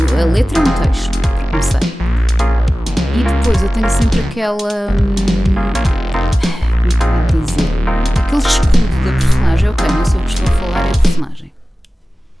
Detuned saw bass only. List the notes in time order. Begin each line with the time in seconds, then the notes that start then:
Already playing: C2
0.55 F1
0.95 F1
1.24 F#1
1.52 F#1
2.00 A#1
2.86 F#1
2.97 C#2
3.54 F#1
3.83 F#1
4.12 C#2
4.88 F#1
5.74 A#1
5.85 F1
6.14 F1
6.61 A#1
7.47 F1
7.58 D#1
8.16 F1
8.44 F1
8.73 D#1
8.92 C2
9.51 B1
9.78 F1
10.17 F1
10.46 F#1
10.75 F#1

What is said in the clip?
a letra é um texto, para começar. E depois eu tenho sempre aquela. Hum, como é que eu hei de dizer? Aquele escudo da personagem. Ok, não sou eu que estou a falar, é a personagem.